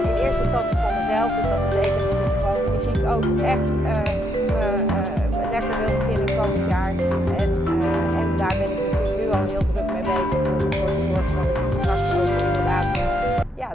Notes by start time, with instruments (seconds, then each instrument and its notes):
Already playing: ambient pad A3 D4 G4 D5, soft synth lead E5
0.04 marimba D5, kick, shaker
0.17 marimba G4, shaker
0.33 shaker
0.45 fretless electric bass B1
0.61 shaker
0.73 soft synth lead F5, kick, shaker
0.88 marimba F5, soft synth lead G5, shaker
1.16 shaker
1.29 soft synth lead F5, shaker
1.44 fretless electric bass F1, marimba B4, soft synth lead E5, shaker
1.57 soft synth lead D5
1.72 marimba G4, shaker
1.84 marimba D5, finger snap, shaker
2.00 marimba G4, shaker
2.12 fretless electric bass B1
2.27 kick, shaker
2.40 fretless electric bass F1, shaker
2.55 marimba B4, shaker
2.67 fretless electric bass G1
2.83 fretless electric bass G1, shaker
2.95 fretless electric bass D2, marimba G4, kick, shaker
3.11 shaker
3.23 marimba F4, darbuka ka
3.36 clean electric guitar A3 C4 D4 G4, marimba D5, shaker
3.51 darbuka tek, shaker
3.67 shaker
3.94 shaker
4.06 fretless electric bass F2, marimba D5, finger snap, kick, shaker
4.22 darbuka ka, shaker
4.34 marimba B4
4.47 ambient pad C4, marimba D5, kick, darbuka tek, shaker
4.62 marimba G4, shaker
4.78 shaker
4.89 fretless electric bass F2, darbuka tek
5.04 darbuka ka, shaker
5.17 kick, shaker
5.33 marimba F5, shaker
5.44 darbuka ka
5.58 clean electric guitar A3 D4 G4 C5, shaker
5.73 darbuka tek, shaker
5.88 fretless electric bass C2, marimba C5, shaker
6.01 darbuka tek
6.16 marimba G4, darbuka dum, shaker
6.28 marimba D5, finger snap, shaker
6.43 marimba G4, darbuka ka, darbuka tek, shaker
6.56 fretless electric bass F2
6.71 kick, shaker
6.84 shaker
6.99 marimba C5, shaker
7.11 darbuka ka, darbuka tek
7.27 darbuka dum, shaker
7.39 fretless electric bass E2, marimba G4, kick, shaker
7.55 shaker
7.67 marimba E4, darbuka ka
7.80 clean electric guitar A3 D4 G4 B4, marimba D5, shaker
7.94 darbuka tek, shaker
8.11 shaker
8.38 shaker
8.50 fretless electric bass G2, marimba D5, finger snap, kick, shaker
8.66 darbuka ka, shaker
8.78 marimba B4
8.93 marimba D5, kick, darbuka tek, shaker
9.06 marimba G4, shaker
9.22 shaker
9.33 fretless electric bass G2, darbuka tek
9.49 darbuka ka, shaker
9.61 kick, shaker
9.76 marimba E5, shaker
9.89 darbuka ka
10.02 clean electric guitar A3 D4 G4, shaker
10.07 clean electric guitar B5
10.16 darbuka tek, shaker
10.32 fretless electric bass D2, marimba C5, shaker
10.45 darbuka tek
10.60 marimba G4, darbuka dum, shaker
10.72 marimba D5, finger snap, kick, shaker
10.88 marimba G4, darbuka ka, darbuka tek, shaker
11.00 fretless electric bass E2
11.14 clean electric guitar A3 D4 G4 C5, kick, darbuka ka, shaker
11.28 fretless electric bass D2, shaker
11.43 marimba C5, kick, shaker
11.55 fretless electric bass B1, darbuka ka, darbuka tek
11.72 darbuka dum, shaker
11.77 soft synth lead G5
11.84 fretless electric bass G1, ambient pad A3, marimba G4, soft synth lead F5, kick, closed hi-hat, crash, shaker
11.99 closed hi-hat, shaker
12.11 marimba F4
12.25 clean electric guitar A3 D4 G4 B4, marimba D5, closed hi-hat, shaker
12.39 closed hi-hat, shaker
12.55 closed hi-hat, shaker
12.67 soft synth lead G5
12.83 closed hi-hat, shaker
12.95 fretless electric bass B1, marimba D5, soft synth lead F5, finger snap, kick, closed hi-hat, shaker
13.11 shaker
13.22 marimba B4
13.38 marimba D5, kick, shaker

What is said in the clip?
in eerste instantie voor mezelf. Dus dat betekent dat ik gewoon fysiek ook echt uh, me uh, lekker wil beginnen komend jaar. En, en daar ben ik natuurlijk nu al heel druk mee bezig om ervoor te zorgen dat ik dan straks ook inderdaad me, ja,